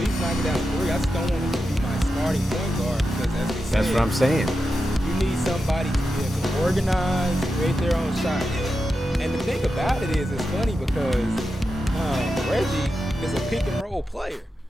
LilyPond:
<<
  \new Staff \with { instrumentName = "Lead electric guitar" } { \time 4/4 \key b \minor \tempo 4 = 122 r1 | r1 | r1 | r1 |
r8 fis'16 e'16 fis'16 b'16 cis''8 b'2~ | b'4 r2. | r8 fis'16 e'16 fis'16 b'16 cis''8 d''2 | }
  \new Staff \with { instrumentName = "Overdriven electric guitar" } { \clef bass \time 4/4 \key b \minor <b,, fis, b,>4 <cis, gis, cis>4 <fis, cis fis>8 <e, b, e>8 <b,, fis,>8 <b,, fis, b,>8 | <cis, gis, cis>8 <b,, fis,>8 <g, d g>8 <b,, fis,>8 <b,, fis, b,>8 <a, e a>8 <b,, fis,>8 <d, a, d>8 | <b,, fis, b,>4 <cis, gis, cis>4 <fis, cis fis>8 <e, b, e>8 <b,, fis,>8 <b,, fis, b,>8 | <cis, gis, cis>8 <b,, fis,>8 <g, d g>8 <b,, fis,>8 <fis, cis fis>4 <b,, fis, b,>4 |
<b,, fis, b,>4 <cis, gis, cis>4 <fis, cis fis>8 <e, b, e>8 <b,, fis,>8 <b,, fis, b,>8 | <cis, gis, cis>8 <b,, fis,>8 <g, d g>8 <b,, fis,>8 <b,, fis, b,>8 <a, e a>8 <b,, fis,>8 <d, a, d>8 | <b,, fis, b,>4 <cis, gis, cis>4 <fis, cis fis>8 <e, b, e>8 <b,, fis,>8 <b,, fis, b,>8 | }
  \new Staff \with { instrumentName = "Picked electric bass" } { \clef bass \time 4/4 \key b \minor b,,,4 cis,,4 fis,,8 e,,8 b,,,8 b,,,8 | cis,,8 b,,,8 g,,8 b,,,8 b,,,8 a,,8 b,,,8 d,,8 | b,,,4 cis,,4 fis,,8 e,,8 b,,,8 b,,,8 | cis,,8 b,,,8 g,,8 b,,,8 fis,,4 b,,,4 |
b,,,4 cis,,4 fis,,8 e,,8 b,,,8 b,,,8 | cis,,8 b,,,8 g,,8 b,,,8 b,,,8 a,,8 b,,,8 d,,8 | b,,,4 cis,,4 fis,,8 e,,8 b,,,8 b,,,8 | }
  \new DrumStaff \with { instrumentName = "Drums" } \drummode { \time 4/4 <cymc bd>8 hho8 <hho sn>8 hho8 <hho bd>8 <hho bd>8 <hho sn>8 <hho bd>8 | <hho bd>8 hho8 <hho sn>8 hho8 <hho bd>8 <hho bd>8 <hho sn>8 <hho bd>8 | <hho bd>8 hho8 <hho sn>8 hho8 <hho bd>8 <hho bd>8 <hho sn>8 bd8 | <hho bd>8 hho8 <hho sn>8 hho8 <hho bd>8 hho8 <hho sn>8 tommh16 tomfh16 |
<hho bd>8 hho8 <hho sn>8 hho8 <hho bd>8 <hho bd>8 <hho sn>16 sn16 <hho bd>8 | <hho bd>8 <hho bd>8 <hho sn>8 <hho bd>8 <hho bd>8 <hho bd>8 <hho sn>16 sn16 <hho bd>8 | <hho bd>8 hho8 <hho sn>8 hho8 <hho bd>8 <hho bd>8 <hho sn>16 sn16 <hho bd>8 | }
>>